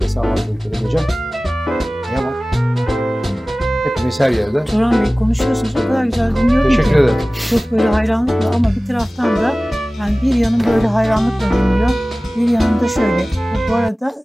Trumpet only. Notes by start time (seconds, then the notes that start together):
0.84 B4
0.96 D5
1.09 F5
1.33 E5
1.45 D5
1.69 C5
1.83 B4
2.03 A4
2.19 G#4
2.41 A4
2.55 A#4
2.75 B4
2.86 C5
3.46 B4
3.59 C5
3.95 A4
6.35 C5
6.49 D5
6.84 B4
9.23 D5
9.37 E5
9.72 D5
11.05 D4
11.16 G4
11.40 A#4
11.52 B4
12.83 B4
12.97 C5
13.22 E4
13.35 A4
13.56 C5
13.69 B4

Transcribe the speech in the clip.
yasağı var bu ülkede gece? Niye var? Hepimiz her yerde. Turan Bey konuşuyorsunuz. O kadar güzel dinliyorum Teşekkür ki. ederim. Çok böyle hayranlıkla ama bir taraftan da yani bir yanım böyle hayranlıkla dinliyor. Bir yanında şöyle. Bu, bu arada